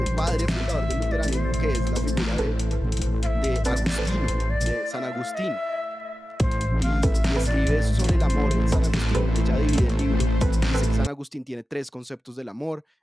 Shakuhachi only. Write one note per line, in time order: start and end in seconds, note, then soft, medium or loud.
0.00 0.49 C5 loud
0.48 1.13 E5 loud
1.11 1.32 D5 medium
1.32 2.13 C5 medium
3.23 3.62 E5 loud
3.23 3.27 F5 medium
3.65 3.85 D5 medium
3.86 4.09 D5 medium
4.07 4.51 C5 loud
4.50 4.91 D5 loud
4.92 4.98 F5 loud
4.97 5.14 E5 loud
5.13 5.36 F5 loud
5.34 5.45 D#5 loud
5.45 6.19 E5 loud
6.40 6.79 C5 loud
6.82 7.05 F5 loud
7.03 7.45 E5 loud
7.46 7.85 D5 loud
8.09 8.89 C5 medium